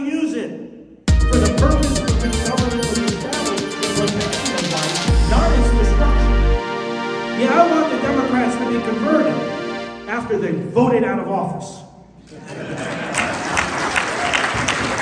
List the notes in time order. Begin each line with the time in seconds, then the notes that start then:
1.08 D#2 A#3 D#4 G4 A#4 D#5 G6, kick, snare, closed hi-hat, riser, maracas
1.20 D#4, closed hi-hat, high conga, maracas
1.33 D#2 A#3 D#4 G4 D5, open hi-hat, cowbell, high woodblock
1.45 D5, closed hi-hat, cowbell, maracas
1.58 D#2 D#4, kick, snare, closed hi-hat, high conga, maracas
1.71 A#3 D#4 G4 D5, closed hi-hat, maracas
1.82 D#1 D#4, open hi-hat, high woodblock
1.95 D5, closed hi-hat, high conga, maracas
2.08 D2 A#3 F4 A4 D5 F5 A5, kick, snare, closed hi-hat, maracas
2.20 A#3, closed hi-hat, maracas
2.33 D2 A#3 F4 A4 D5 G5, open hi-hat
2.46 A#3, closed hi-hat, high conga, maracas
2.57 D2 A#3 F4 A4 A#4 D5, kick, snare, closed hi-hat, maracas
2.71 A#4, closed hi-hat, maracas
2.82 D2 A#3, open hi-hat, high conga
2.95 A#3 F4 A4 F5, closed hi-hat, maracas
3.08 D2 G4, kick, snare, closed hi-hat, maracas
3.20 D4, closed hi-hat, high conga, maracas
3.32 D2 A#3 D4 F4 G4 D5, snare, open hi-hat, cowbell, high woodblock
3.46 A4, closed hi-hat, cowbell, maracas
3.57 D2 D4, kick, snare, closed hi-hat, high conga, maracas
3.71 A#3 D4 F4 G4 D5, closed hi-hat, maracas
3.83 D1 A4, snare, open hi-hat, high woodblock
3.96 D4, closed hi-hat, high conga, maracas
4.07 D2 A#3 D4 F4 G4 F5, kick, snare, closed hi-hat, maracas
4.21 D4, snare, closed hi-hat, maracas
4.33 D2 A#3 F4 G4 A#4 C5 G5, snare, open hi-hat, cowbell
4.46 D4, snare, closed hi-hat, high conga, maracas
4.58 D2 A#3 D4 F4 G4 D5, kick, snare, closed hi-hat, maracas
4.64 snare
4.70 A4, snare, closed hi-hat, maracas
4.77 snare
4.83 D2 D4, snare, open hi-hat, high conga
4.89 snare
4.95 A#3 D4 F4 G4 F5, snare, closed hi-hat, maracas
5.02 snare
5.08 G1 A#3 D4 F4 G4 A#4 D5, kick, crash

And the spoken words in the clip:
use it for the purpose for which government was established, the protection of life, not its destruction. Yeah, I want the Democrats to be converted after they voted out of office.